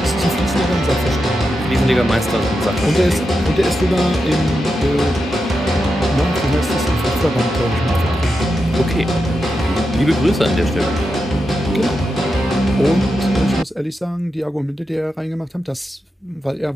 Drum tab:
CC |x---x---x---x---|----------------|x---------------|----------------|
RD |----------------|----------------|----x---x---x---|x---x---x---x---|
HH |----------------|----------------|----------------|----------------|
SD |--o---o---o---o-|o---o---o-o-o-o-|--o---o---o---o-|--o---o---o---o-|
T1 |----------------|----------------|----------------|----------------|
T2 |----------------|----------------|----------------|----------------|
FT |----------------|----------------|----------------|----------------|
BD |o---o--oo---o---|o---o---o---o---|o--oo---o--oo---|o--oo---o--oo---|

CC |----------------|----------------|x---------------|----------------|
RD |x---x---x---x---|x---x-----------|----------------|----------------|
HH |----------------|----------------|----o---o---o---|o---o---o---o---|
SD |--o---o---o---o-|--o---o-o-------|--o---o---o---o-|--o---o---o---o-|
T1 |----------------|----------o-----|----------------|----------------|
T2 |----------------|------------o---|----------------|----------------|
FT |----------------|--------------o-|----------------|----------------|
BD |o--oo---o--oo---|o--oo---o---o---|o---o---o--oo---|o---o---o--oo---|

CC |----------------|----------------|
RD |----------------|----------------|
HH |o---o---o---o---|o---o-----------|
SD |--o---o---o---o-|--o---o-o-o-o-o-|
T1 |----------------|----------------|
T2 |----------------|----------------|
FT |----------------|----------------|
BD |o---o---o--oo---|o---o---o---o---|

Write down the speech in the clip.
es ist ein Fliesenleger und Sachverständiger. Fliesenlegermeister und Und der, ist, Sachverständiger. und der ist sogar im, äh, na, wie heißt es, im Fachverband, glaube ich, mit vertreten. Okay. Ja. Liebe, liebe Grüße an der Stelle. Genau. Mhm. Und äh, ich muss ehrlich sagen, die Argumente, die er reingemacht hat, dass, weil er